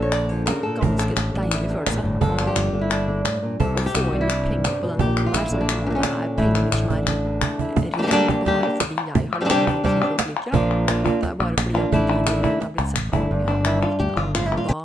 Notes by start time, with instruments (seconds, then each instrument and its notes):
Already playing: fretless electric bass A#1, nylon-string guitar D3 D4 A4
0.02 nylon-string guitar C#5
0.12 nylon-string guitar D5, clap
0.29 nylon-string guitar F3 C#5
0.46 nylon-string guitar C#3 A#4, cajon slap, clap
0.63 nylon-string guitar A#2 A4, cajon slap
0.81 fretless electric bass A1, nylon-string guitar A2 A#4, cajon bass
0.98 nylon-string guitar A4, clap
1.16 fretless electric bass A1, nylon-string guitar G4, cajon slap, clap
1.34 fretless electric bass A1, nylon-string guitar D3
1.51 nylon-string guitar E4, clap
1.69 nylon-string guitar E2
1.86 fretless electric bass A1, nylon-string guitar A#2, cajon slap, clap
2.04 fretless electric bass G1, nylon-string guitar A2
2.21 fretless electric bass G1, nylon-string guitar G2 D3 A#3 D4 A4, cajon bass
2.39 clap
2.47 nylon-string guitar G4
2.56 fretless electric bass G1, nylon-string guitar F4, cajon slap, clap
2.73 fretless electric bass G1, nylon-string guitar D3
2.81 nylon-string guitar E4
2.90 nylon-string guitar D4, clap
3.08 nylon-string guitar D3
3.25 nylon-string guitar A2, cajon slap, clap
3.42 nylon-string guitar A#2
3.60 fretless electric bass C2, nylon-string guitar C3 A4, cajon bass
3.77 nylon-string guitar C4, cajon slap, clap
3.86 nylon-string guitar G4
3.94 fretless electric bass C2, nylon-string guitar F#4, cajon slap, clap
4.12 fretless electric bass C2, nylon-string guitar G3
4.21 nylon-string guitar E4
4.30 nylon-string guitar D4, clap
4.48 nylon-string guitar G2
4.64 nylon-string guitar C3, cajon slap, clap
4.83 nylon-string guitar B2
4.99 fretless electric bass A#1, nylon-string guitar A#2 G4, cajon bass
5.17 clap
5.26 nylon-string guitar F4
5.34 fretless electric bass A#1, nylon-string guitar E4, cajon slap, clap
5.51 fretless electric bass A#1, nylon-string guitar D3
5.61 nylon-string guitar D4
5.69 clap
5.86 nylon-string guitar A#2 A#3 C#4
5.95 nylon-string guitar C#4
6.03 nylon-string guitar D4, cajon slap, clap
6.21 cajon slap
6.38 fretless electric bass A1, nylon-string guitar A2 E4, cajon slap
6.55 cajon slap, clap
6.72 fretless electric bass A1, cajon slap, clap
6.90 fretless electric bass A1, nylon-string guitar D3, cajon bass
7.07 nylon-string guitar D4, cajon bass, clap
7.25 nylon-string guitar E2
7.41 nylon-string guitar A3, cajon bass, clap
7.59 nylon-string guitar E4, cajon bass
7.76 muted nylon-string guitar stroke, cajon bass
7.94 nylon-string guitar G3, cajon slap
7.99 nylon-string guitar G3 A#3 D4 G4
8.03 nylon-string guitar G3 A#3 D4 G4
8.07 nylon-string guitar A#3 D4 G4, cajon slap, clap
8.11 nylon-string guitar D3 G3 A#3 D4 G4
8.29 nylon-string guitar A#3 D4 G4, cajon bass
8.45 nylon-string guitar D3 G3 A#3 D4 G4, cajon bass, cajon slap
8.63 nylon-string guitar A#3 D4 G4
8.80 muted nylon-string guitar stroke, cajon slap, clap
8.98 cajon slap
9.15 muted nylon-string guitar stroke, cajon bass
9.41 nylon-string guitar G3 C4 D4 G4
9.45 nylon-string guitar G3 C4 D4 G4
9.49 nylon-string guitar C3 G3 C4 D4 G4, cajon slap, clap
9.67 nylon-string guitar C4 D4 G4, cajon bass
9.84 nylon-string guitar C3 G3 C4 D4 G4, cajon bass, cajon slap
10.01 nylon-string guitar C4 D4 G4
10.18 muted nylon-string guitar stroke, cajon slap, clap
10.37 cajon slap
10.52 fretless electric bass A#1, nylon-string guitar F3 A#3 D4 F4, cajon bass
10.87 nylon-string guitar F3 A#3 D4 F4, cajon slap, clap
11.04 nylon-string guitar A#3 D4 F4, cajon bass, clap
11.22 muted nylon-string guitar stroke, cajon bass, cajon slap
11.40 fretless electric bass A#1
11.57 fretless electric bass A#1, cajon slap, clap
11.74 nylon-string guitar A#3 D4 F4
11.92 fretless electric bass A1, nylon-string guitar D3 A3 D4 E4, cajon bass
12.26 nylon-string guitar D3 A3 D4 E4, cajon slap, clap
12.43 nylon-string guitar A3 D4 E4, cajon bass
12.60 muted nylon-string guitar stroke, cajon slap
12.79 fretless electric bass C#2, cajon slap
12.96 fretless electric bass A1, cajon bass, clap
13.12 fretless electric bass G1, nylon-string guitar A3 D4 E4, cajon bass
13.31 fretless electric bass G1, nylon-string guitar G2
13.48 nylon-string guitar D4
13.65 nylon-string guitar E4, clap
13.82 nylon-string guitar F4
13.99 fretless electric bass D2, nylon-string guitar G4
14.16 fretless electric bass G1, nylon-string guitar F4
14.34 nylon-string guitar A2 F4, clap
14.46 nylon-string guitar E4
14.51 nylon-string guitar A#2
14.57 nylon-string guitar F4
14.68 fretless electric bass C2, nylon-string guitar C3 G4